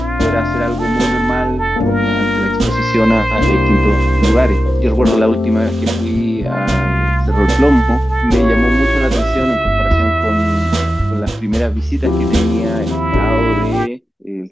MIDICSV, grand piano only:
0, 0, Header, 1, 2, 480
1, 0, Start_track
1, 0, Key_signature, -1, "major"
1, 0, Tempo, 808625
1, 1074, Time_signature, 4, 2, 24, 8
1, 8236, End_track
2, 0, Start_track
2, 0, Title_t, "Grand piano"
2, 0, Program_c, 0, 0
2, 0, Control_c, 0, 64, 127
2, 0, Note_on_c, 0, 60, 51
2, 0, Note_on_c, 0, 62, 47
2, 0, Note_on_c, 0, 65, 46
2, 0, Note_on_c, 0, 69, 54
2, 106, Note_off_c, 0, 62, 0
2, 115, Note_on_c, 0, 62, 39
2, 134, Note_on_c, 0, 76, 47
2, 1045, Note_on_c, 0, 58, 53
2, 1058, Note_off_c, 0, 62, 0
2, 1067, Note_on_c, 0, 62, 47
2, 1069, Note_off_c, 0, 60, 0
2, 1078, Note_off_c, 0, 65, 0
2, 1082, Note_off_c, 0, 76, 0
2, 1082, Control_c, 0, 64, 0
2, 1085, Note_off_c, 0, 69, 0
2, 1087, Note_on_c, 0, 65, 45
2, 1113, Note_on_c, 0, 70, 58
2, 1190, Control_c, 0, 64, 127
2, 1987, Note_off_c, 0, 58, 0
2, 1996, Note_on_c, 0, 58, 43
2, 2011, Note_off_c, 0, 62, 0
2, 2020, Note_on_c, 0, 62, 40
2, 2037, Note_off_c, 0, 65, 0
2, 2037, Note_on_c, 0, 64, 40
2, 2040, Control_c, 0, 64, 0
2, 2051, Note_off_c, 0, 70, 0
2, 2061, Note_on_c, 0, 67, 49
2, 2161, Control_c, 0, 64, 127
2, 2506, Note_on_c, 0, 70, 40
2, 2765, Note_on_c, 0, 72, 45
2, 2892, Note_off_c, 0, 70, 0
2, 2965, Note_on_c, 0, 57, 46
2, 2984, Note_off_c, 0, 58, 0
2, 2987, Note_on_c, 0, 60, 42
2, 2996, Note_off_c, 0, 62, 0
2, 3004, Note_off_c, 0, 64, 0
2, 3008, Note_on_c, 0, 76, 43
2, 3009, Control_c, 0, 64, 0
2, 3016, Note_off_c, 0, 67, 0
2, 3033, Note_on_c, 0, 67, 48
2, 3099, Control_c, 0, 64, 127
2, 3102, Note_off_c, 0, 72, 0
2, 4911, Note_off_c, 0, 57, 0
2, 4922, Note_off_c, 0, 60, 0
2, 4932, Note_off_c, 0, 67, 0
2, 4933, Note_off_c, 0, 76, 0
2, 4933, Note_on_c, 0, 61, 44
2, 4936, Note_on_c, 0, 64, 42
2, 4937, Control_c, 0, 64, 0
2, 4938, Note_on_c, 0, 65, 42
2, 4941, Note_on_c, 0, 67, 49
2, 5032, Control_c, 0, 64, 127
2, 5869, Note_off_c, 0, 64, 0
2, 5878, Note_on_c, 0, 64, 47
2, 6835, Note_off_c, 0, 64, 0
2, 6842, Note_off_c, 0, 61, 0
2, 6844, Note_off_c, 0, 65, 0
2, 6846, Note_off_c, 0, 67, 0
2, 6849, Control_c, 0, 64, 0
2, 6966, Control_c, 0, 64, 127
2, 7149, Note_on_c, 0, 60, 47
2, 7155, Note_on_c, 0, 64, 45
2, 7157, Note_on_c, 0, 53, 47
2, 7157, Note_on_c, 0, 67, 56
2, 7791, Note_on_c, 0, 62, 44
2, 7796, Note_off_c, 0, 67, 0
2, 7804, Note_on_c, 0, 69, 48
2, 7805, Note_on_c, 0, 67, 37
2, 8236, Note_off_c, 0, 53, 0
2, 8236, Note_off_c, 0, 60, 0
2, 8236, Note_off_c, 0, 62, 0
2, 8236, Note_off_c, 0, 64, 0
2, 8236, Note_off_c, 0, 67, 0
2, 8236, Note_off_c, 0, 69, 0
2, 8236, End_track
0, 0, End_of_file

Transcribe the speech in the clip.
podrá ser algo muy normal ante la exposición a, a, distintos lugares. Yo recuerdo la última vez que fui al Cerro del Plomo, me llamó mucho la atención en comparación con, con las primeras visitas que tenía el estado de eh, el